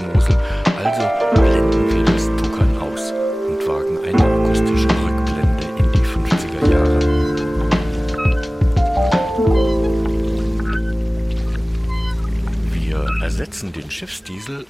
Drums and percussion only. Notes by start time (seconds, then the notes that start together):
0.15 kick
0.30 kick, closed hi-hat
0.65 snare, clap, closed hi-hat
1.00 closed hi-hat
1.20 closed hi-hat
1.36 kick, closed hi-hat
1.72 closed hi-hat
1.91 closed hi-hat
2.07 snare, clap, closed hi-hat
2.44 closed hi-hat
2.61 kick
4.18 kick, closed hi-hat
4.55 closed hi-hat
4.89 snare, clap, closed hi-hat
5.27 closed hi-hat
5.43 kick
5.61 closed hi-hat
5.80 kick
5.95 kick, closed hi-hat
6.30 snare, clap, closed hi-hat
6.65 kick, closed hi-hat
6.85 closed hi-hat
7.01 closed hi-hat
7.37 closed hi-hat
7.71 snare, clap, closed hi-hat
8.09 closed hi-hat
8.25 kick
8.43 closed hi-hat
8.61 kick
8.76 kick, closed hi-hat
9.11 snare, clap, closed hi-hat
9.47 kick